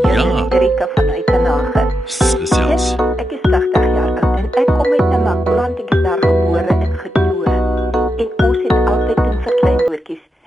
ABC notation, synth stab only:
X:1
M:4/4
L:1/16
Q:1/4=97
K:Bphr
V:1 name="Synth stab"
[B,CA]3 [B,CA] z4 [B,CA]3 [B,CA] z2 [B,CA] z | [B,^DF]3 [B,DF] z4 [B,DF]3 [B,DF] z2 [B,DF] z | [G,EF]3 [G,EF] z4 [G,EF]3 [G,EF] z2 [G,EF] z | [B,^DF]3 [B,DF] z4 [B,DF]3 [B,DF] z2 [B,DF] z |]